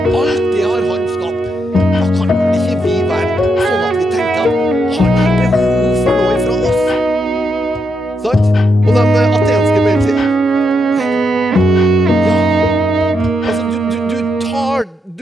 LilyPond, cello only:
\new Staff \with { instrumentName = "Cello" } { \time 3/4 \key gis \minor \tempo 4 = 110 fis'2~ fis'8 r8 | dis'8 cis'8 dis'8 cis'8 fis'8 e'8 | fis'8 gis'8 fis'8 e'8 dis'8 cis'8 | dis'8 e'8 fis'4 gis'8 fis'8 |
dis'2~ dis'8 r8 | r4 dis'2 | cis'2 b4 | fis'4 dis'2 |
ais2~ ais8 r8 | }